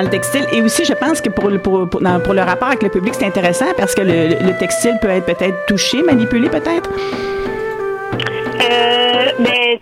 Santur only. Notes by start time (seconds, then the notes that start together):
Already playing: C5 E5
0.07 D5
0.15 D5
0.22 D5
0.29 D5
0.38 D5
0.44 D5
0.51 D5
0.60 D5
0.69 D5
0.75 D5
0.83 D5
0.90 D5
0.98 D5
1.05 D5
1.13 D5
1.22 D5
1.29 D5
1.36 D5
1.44 D5
1.51 D5
1.58 D5
2.10 B4
2.34 D5
2.41 C5
2.74 A4
3.08 C5
3.16 D5
3.23 C5
3.59 C5
3.76 B4
4.10 E5
5.03 D5
5.09 C5
5.44 D5
5.92 B4
6.78 G4
7.12 G4
7.46 A4
7.73 A4
7.79 G4
8.11 A4
8.19 A4
8.25 A4
8.34 A4
8.42 A4
8.49 A4
8.57 A4
8.65 A4
8.80 B4
9.15 C5
9.48 D5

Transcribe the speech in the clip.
le textile. Et aussi, je pense que pour le, pour, pour, pour le rapport avec le public, c'est intéressant parce que le, le textile peut être peut-être touché, manipulé peut-être? Euh, ben,